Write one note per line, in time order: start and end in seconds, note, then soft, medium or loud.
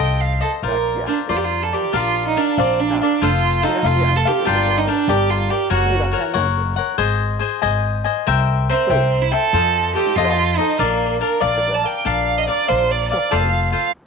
0.00 0.40 C2 medium
0.00 0.44 F4 soft
0.00 0.41 A4 medium
0.00 0.41 C5 soft
0.00 0.39 D#5 medium
0.00 0.22 G5 medium
0.21 0.41 F5 medium
0.41 0.51 A4 medium
0.41 0.63 A4 soft
0.41 0.62 C5 soft
0.41 0.63 D#5 soft
0.63 1.05 A#1 medium
0.63 1.06 F4 medium
0.63 1.07 A#4 medium
0.63 1.04 A#4 medium
0.63 1.07 C5 medium
0.63 1.07 D5 medium
1.06 1.17 D4 medium
1.06 1.29 F4 soft
1.06 1.29 A#4 soft
1.06 1.28 C5 soft
1.06 1.28 D5 soft
1.29 1.72 F2 medium
1.29 1.38 F4 medium
1.29 1.92 F4 soft
1.29 1.73 A#4 medium
1.29 1.73 C5 medium
1.29 1.71 D5 medium
1.36 1.46 G4 medium
1.44 1.64 F4 medium
1.63 1.75 A4 medium
1.73 1.97 G4 medium
1.73 1.92 A#4 soft
1.73 1.93 C5 soft
1.73 1.93 D5 soft
1.93 2.35 A#1 medium
1.93 2.35 D4 medium
1.93 2.27 F4 medium
1.93 2.36 A#4 medium
1.93 2.36 D5 medium
1.93 2.37 F5 medium
2.28 2.39 D#4 medium
2.36 2.58 D4 soft
2.36 2.60 D4 medium
2.36 2.58 A#4 medium
2.36 2.58 D5 medium
2.36 2.57 F5 medium
2.58 2.99 A#1 medium
2.58 2.81 C4 medium
2.58 3.01 D4 soft
2.58 3.00 A#4 medium
2.58 3.01 D5 medium
2.58 3.00 F5 medium
2.80 3.00 D4 medium
3.01 3.24 D4 medium
3.01 3.22 A#4 soft
3.01 3.22 D5 soft
3.01 3.21 F5 soft
3.22 3.62 F1 medium
3.22 3.61 F4 medium
3.22 3.65 F4 medium
3.22 3.62 A4 medium
3.22 3.62 C5 medium
3.22 3.63 F5 medium
3.62 3.87 D#4 medium
3.62 3.83 F4 medium
3.62 3.83 A4 medium
3.62 3.84 C5 soft
3.62 3.83 F5 medium
3.83 4.23 F1 medium
3.83 4.18 F4 loud
3.83 4.26 F4 medium
3.83 4.26 A4 medium
3.83 4.25 C5 medium
3.83 4.24 F5 medium
4.16 4.29 A4 medium
4.25 4.49 G4 medium
4.25 4.45 A4 soft
4.25 4.46 C5 soft
4.25 4.46 F5 medium
4.45 4.87 G1 medium
4.45 4.86 D4 medium
4.45 4.79 F4 medium
4.45 4.87 A#4 medium
4.45 4.87 D5 medium
4.45 4.87 G5 medium
4.78 4.90 D#4 medium
4.87 5.08 D4 medium
4.87 5.10 D4 medium
4.87 5.08 A#4 medium
4.87 5.08 D5 medium
4.87 5.07 G5 medium
5.08 5.49 G1 medium
5.08 5.51 D4 medium
5.08 5.31 G4 medium
5.08 5.51 A#4 medium
5.08 5.50 D5 medium
5.08 5.49 G5 medium
5.29 5.52 F4 medium
5.50 5.71 G4 medium
5.50 5.69 A#4 soft
5.50 5.70 D5 soft
5.50 5.70 G5 soft
5.70 6.13 F#1 medium
5.70 6.10 F#4 medium
5.70 6.16 F#4 medium
5.70 6.11 A#4 medium
5.70 6.12 C#5 medium
5.70 6.13 F#5 medium
6.12 6.33 F#4 soft
6.12 6.33 A#4 medium
6.12 6.32 C#5 medium
6.12 6.32 F#5 medium
6.34 6.76 F#1 medium
6.34 6.77 F#4 medium
6.34 6.77 A#4 medium
6.34 6.76 C#5 medium
6.34 6.75 F#5 medium
6.76 6.97 A#4 soft
6.76 6.98 C#5 soft
6.76 6.98 F#5 soft
6.98 7.40 G#1 medium
6.98 7.38 G#4 medium
6.98 7.40 C5 medium
6.98 7.39 D#5 medium
6.98 7.40 G#5 medium
7.39 7.61 G#4 medium
7.39 7.61 C5 medium
7.39 7.61 D#5 medium
7.39 7.60 G#5 medium
7.62 8.05 G#1 medium
7.62 8.06 G#4 medium
7.62 8.05 C5 medium
7.62 8.04 D#5 medium
7.62 8.03 G#5 medium
8.04 8.26 C5 soft
8.04 8.26 D#5 medium
8.04 8.26 G#5 medium
8.27 8.68 C2 medium
8.27 8.68 A#4 medium
8.27 8.69 C5 medium
8.27 8.69 E5 medium
8.27 8.70 G5 medium
8.69 9.23 C4 medium
8.69 8.90 A#4 medium
8.69 8.90 C5 medium
8.69 8.89 E5 medium
8.69 8.89 G5 medium
8.90 9.31 C2 medium
8.90 9.33 A#4 medium
8.90 9.32 C5 medium
8.90 9.32 E5 medium
8.90 9.30 G5 medium
9.22 9.33 E4 medium
9.32 9.94 A4 loud
9.32 9.53 C5 soft
9.32 9.53 E5 soft
9.32 9.53 G5 soft
9.53 9.94 F2 loud
9.53 9.95 F4 medium
9.53 9.94 A4 medium
9.53 9.95 C5 medium
9.53 9.96 D#5 medium
9.95 10.16 F4 medium
9.95 10.17 G4 medium
9.95 10.16 A4 soft
9.95 10.16 C5 medium
9.95 10.17 D#5 medium
10.16 10.56 F2 medium
10.16 10.59 F4 loud
10.16 10.61 F4 soft
10.16 10.58 A4 medium
10.16 10.58 C5 medium
10.16 10.57 D#5 medium
10.57 10.81 D#4 medium
10.57 10.79 A4 soft
10.57 10.79 C5 medium
10.57 10.79 D#5 medium
10.78 11.20 A#1 medium
10.78 11.20 A#3 medium
10.78 11.20 D4 medium
10.78 11.21 A#4 medium
10.78 11.21 D5 medium
10.78 11.22 F5 medium
11.21 11.40 D4 medium
11.21 11.42 A#4 medium
11.21 11.40 A#4 medium
11.21 11.39 D5 medium
11.21 11.40 F5 medium
11.40 11.83 A#1 medium
11.40 11.84 D4 medium
11.40 11.83 A#4 medium
11.40 11.82 D5 medium
11.40 11.76 D5 medium
11.40 11.84 F5 medium
11.74 11.87 A5 medium
11.83 12.04 A#4 soft
11.83 12.05 D5 soft
11.83 12.05 F5 soft
11.83 12.08 G5 medium
12.05 12.47 A#1 medium
12.05 12.46 D4 medium
12.05 12.47 A#4 medium
12.05 12.48 D5 medium
12.05 12.48 F5 medium
12.05 12.39 F5 medium
12.38 12.47 D#5 medium
12.47 12.67 D4 soft
12.47 12.67 A#4 soft
12.47 12.70 D5 medium
12.47 12.66 D5 medium
12.47 12.67 F5 medium
12.67 13.10 A#1 medium
12.67 13.11 D4 medium
12.67 13.11 A#4 soft
12.67 12.92 C5 medium
12.67 13.09 D5 medium
12.67 13.10 F5 medium
12.91 13.10 D5 medium
13.10 13.31 A#4 soft
13.10 13.33 D5 medium
13.10 13.31 D5 soft
13.10 13.31 F5 soft
13.31 13.73 F1 medium
13.31 13.71 F4 medium
13.31 13.72 A4 medium
13.31 13.72 C5 medium
13.31 13.72 F5 medium
13.72 13.93 F4 medium
13.72 13.94 A4 soft
13.72 13.93 C5 soft
13.72 13.94 F5 medium
13.72 13.93 F5 medium